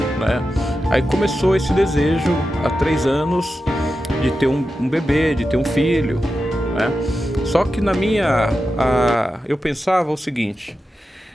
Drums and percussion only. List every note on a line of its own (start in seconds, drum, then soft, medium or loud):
0.00 snare loud
0.28 kick medium
0.28 snare soft
0.28 closed hi-hat medium
0.56 kick loud
0.56 snare loud
0.56 closed hi-hat medium
0.84 kick loud
0.84 closed hi-hat medium
1.12 finger snap medium
1.12 snare loud
1.12 closed hi-hat medium
1.41 closed hi-hat medium
1.69 kick medium
1.69 snare loud
1.69 closed hi-hat medium
1.97 kick loud
1.97 closed hi-hat medium
2.25 finger snap loud
2.25 snare loud
2.25 closed hi-hat medium
2.54 kick medium
2.54 closed hi-hat medium
2.82 kick loud
2.82 snare loud
2.82 crash medium
3.67 kick loud
3.67 snare loud
4.10 kick loud
4.10 snare loud
4.10 crash medium
4.67 snare medium
4.95 snare medium
5.09 kick medium
5.09 snare medium
5.09 closed hi-hat medium
5.37 kick medium
5.37 closed hi-hat medium
5.65 finger snap medium
5.65 snare loud
5.65 closed hi-hat medium
5.94 closed hi-hat medium
6.23 kick medium
6.23 snare loud
6.23 closed hi-hat medium
6.51 closed hi-hat medium
6.79 finger snap medium
6.79 snare loud
6.79 closed hi-hat medium
7.08 kick medium
7.08 closed hi-hat medium
7.37 kick loud
7.37 snare medium
7.37 closed hi-hat medium
7.65 kick medium
7.65 closed hi-hat medium
7.93 finger snap medium
7.93 snare loud
7.93 closed hi-hat medium
8.23 closed hi-hat medium
8.50 kick medium
8.50 snare loud
8.50 closed hi-hat medium
8.80 closed hi-hat medium
9.08 finger snap loud
9.08 snare loud
9.08 closed hi-hat medium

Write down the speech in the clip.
Né? Aí começou esse desejo há três anos de ter um, um bebê, de ter um filho, né? Só que na minha, a, eu pensava o seguinte: